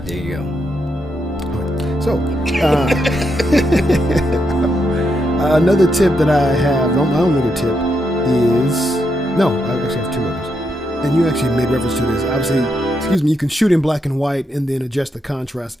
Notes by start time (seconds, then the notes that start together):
Already playing: D2 D3 G3 C4 E5 E6
0.05 F4
0.79 A4
10.29 D2 E4
10.57 D4
10.62 G4
10.66 A3
11.36 B4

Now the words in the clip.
There you go. All right. So, uh, another tip that I have, my only other tip is no, I actually have two others. And you actually made reference to this. Obviously, excuse me, you can shoot in black and white and then adjust the contrast